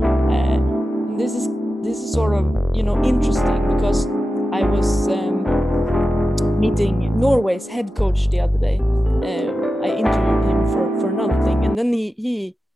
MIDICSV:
0, 0, Header, 1, 3, 480
1, 0, Start_track
1, 0, Tempo, 833333
1, 20, Time_signature, 4, 2, 24, 8
1, 6768, End_track
2, 0, Start_track
2, 0, Title_t, "Tine electric piano"
2, 0, Program_c, 0, 4
2, 0, Control_c, 0, 64, 127
2, 10, Note_on_c, 0, 57, 75
2, 15, Note_on_c, 0, 59, 65
2, 19, Note_on_c, 0, 62, 68
2, 25, Note_on_c, 0, 64, 68
2, 28, Note_on_c, 0, 67, 85
2, 29, Control_c, 0, 64, 0
2, 132, Control_c, 0, 64, 127
2, 795, Note_off_c, 0, 57, 0
2, 797, Note_off_c, 0, 59, 0
2, 799, Note_off_c, 0, 62, 0
2, 802, Note_off_c, 0, 64, 0
2, 803, Note_off_c, 0, 67, 0
2, 1467, Control_c, 0, 64, 0
2, 1563, Control_c, 0, 64, 127
2, 1689, Note_on_c, 0, 57, 75
2, 1696, Note_on_c, 0, 60, 70
2, 1699, Note_on_c, 0, 62, 69
2, 1702, Note_on_c, 0, 63, 70
2, 1706, Note_on_c, 0, 67, 80
2, 1889, Note_off_c, 0, 57, 0
2, 1892, Note_off_c, 0, 60, 0
2, 1894, Note_off_c, 0, 62, 0
2, 1895, Note_off_c, 0, 63, 0
2, 1897, Note_off_c, 0, 67, 0
2, 1930, Note_on_c, 0, 56, 90
2, 1932, Note_on_c, 0, 60, 88
2, 1936, Note_on_c, 0, 62, 84
2, 1940, Note_on_c, 0, 65, 83
2, 1945, Note_on_c, 0, 68, 96
2, 1947, Control_c, 0, 64, 0
2, 2062, Control_c, 0, 64, 127
2, 2490, Note_off_c, 0, 56, 0
2, 2491, Note_off_c, 0, 60, 0
2, 2492, Note_off_c, 0, 62, 0
2, 2495, Note_off_c, 0, 65, 0
2, 2497, Note_off_c, 0, 68, 0
2, 2654, Note_on_c, 0, 56, 71
2, 2658, Note_on_c, 0, 60, 67
2, 2662, Note_on_c, 0, 62, 63
2, 2667, Note_on_c, 0, 65, 68
2, 2669, Note_on_c, 0, 68, 74
2, 3045, Note_off_c, 0, 56, 0
2, 3048, Note_off_c, 0, 60, 0
2, 3050, Note_off_c, 0, 62, 0
2, 3052, Note_off_c, 0, 65, 0
2, 3053, Note_off_c, 0, 68, 0
2, 3138, Note_on_c, 0, 56, 71
2, 3140, Note_on_c, 0, 60, 66
2, 3142, Note_on_c, 0, 62, 64
2, 3148, Note_on_c, 0, 65, 64
2, 3153, Note_on_c, 0, 71, 76
2, 3369, Note_off_c, 0, 56, 0
2, 3376, Note_off_c, 0, 62, 0
2, 3376, Note_on_c, 0, 56, 70
2, 3378, Note_off_c, 0, 65, 0
2, 3378, Note_on_c, 0, 59, 65
2, 3380, Note_off_c, 0, 60, 0
2, 3383, Note_on_c, 0, 62, 67
2, 3385, Note_on_c, 0, 65, 68
2, 3387, Note_off_c, 0, 71, 0
2, 3387, Control_c, 0, 64, 0
2, 3390, Note_on_c, 0, 67, 66
2, 3426, Note_on_c, 0, 68, 84
2, 3432, Note_off_c, 0, 67, 0
2, 3501, Control_c, 0, 64, 127
2, 3784, Note_off_c, 0, 56, 0
2, 3786, Note_off_c, 0, 59, 0
2, 3788, Note_off_c, 0, 62, 0
2, 3789, Note_off_c, 0, 65, 0
2, 3810, Note_off_c, 0, 68, 0
2, 3868, Control_c, 0, 64, 0
2, 3973, Control_c, 0, 64, 127
2, 5065, Note_on_c, 0, 67, 54
2, 5068, Note_on_c, 0, 59, 46
2, 5203, Note_off_c, 0, 67, 0
2, 5205, Note_off_c, 0, 59, 0
2, 5218, Note_on_c, 0, 69, 59
2, 5220, Note_on_c, 0, 60, 49
2, 5301, Note_off_c, 0, 69, 0
2, 5302, Note_off_c, 0, 60, 0
2, 5310, Note_on_c, 0, 71, 57
2, 5312, Note_on_c, 0, 62, 49
2, 5446, Note_off_c, 0, 71, 0
2, 5447, Note_off_c, 0, 62, 0
2, 5458, Note_on_c, 0, 72, 64
2, 5459, Note_on_c, 0, 64, 54
2, 5541, Note_off_c, 0, 64, 0
2, 5541, Note_off_c, 0, 72, 0
2, 5549, Note_on_c, 0, 74, 61
2, 5685, Note_off_c, 0, 74, 0
2, 5698, Note_on_c, 0, 76, 55
2, 5703, Note_on_c, 0, 67, 46
2, 5780, Note_on_c, 0, 57, 90
2, 5783, Note_on_c, 0, 59, 86
2, 5787, Control_c, 0, 64, 0
2, 5789, Note_off_c, 0, 67, 0
2, 5790, Note_on_c, 0, 62, 86
2, 5792, Note_on_c, 0, 64, 87
2, 5796, Note_on_c, 0, 67, 101
2, 5889, Control_c, 0, 64, 127
2, 5921, Note_off_c, 0, 76, 0
2, 6335, Note_off_c, 0, 57, 0
2, 6336, Note_off_c, 0, 59, 0
2, 6339, Note_off_c, 0, 62, 0
2, 6340, Note_off_c, 0, 64, 0
2, 6343, Note_off_c, 0, 67, 0
2, 6500, Note_on_c, 0, 57, 72
2, 6504, Note_on_c, 0, 59, 71
2, 6507, Note_on_c, 0, 62, 69
2, 6510, Note_on_c, 0, 64, 67
2, 6515, Note_on_c, 0, 69, 79
2, 6768, Note_off_c, 0, 57, 0
2, 6768, Note_off_c, 0, 59, 0
2, 6768, Note_off_c, 0, 62, 0
2, 6768, Note_off_c, 0, 64, 0
2, 6768, Note_off_c, 0, 69, 0
2, 6768, End_track
3, 0, Start_track
3, 0, Title_t, "Analog synth bass"
3, 0, Program_c, 1, 38
3, 26, Note_on_c, 1, 36, 102
3, 388, Note_off_c, 1, 36, 0
3, 1229, Note_on_c, 1, 38, 85
3, 1442, Note_off_c, 1, 38, 0
3, 1467, Note_on_c, 1, 29, 92
3, 1921, Note_off_c, 1, 29, 0
3, 1946, Note_on_c, 1, 28, 94
3, 2308, Note_off_c, 1, 28, 0
3, 2665, Note_on_c, 1, 32, 89
3, 2880, Note_off_c, 1, 32, 0
3, 3148, Note_on_c, 1, 28, 83
3, 3361, Note_off_c, 1, 28, 0
3, 3390, Note_on_c, 1, 28, 92
3, 3630, Note_on_c, 1, 32, 91
3, 3639, Note_off_c, 1, 28, 0
3, 3842, Note_off_c, 1, 32, 0
3, 3875, Note_on_c, 1, 33, 98
3, 4233, Note_off_c, 1, 33, 0
3, 4596, Note_on_c, 1, 31, 88
3, 5045, Note_off_c, 1, 31, 0
3, 5075, Note_on_c, 1, 33, 86
3, 5285, Note_off_c, 1, 33, 0
3, 5795, Note_on_c, 1, 33, 100
3, 6153, Note_off_c, 1, 33, 0
3, 6515, Note_on_c, 1, 36, 88
3, 6725, Note_off_c, 1, 36, 0
3, 6768, End_track
0, 0, End_of_file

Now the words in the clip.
Uh, and this is this is sort of you know interesting because I was um, meeting Norway's head coach the other day. Um, I interviewed him for for another thing, and then he he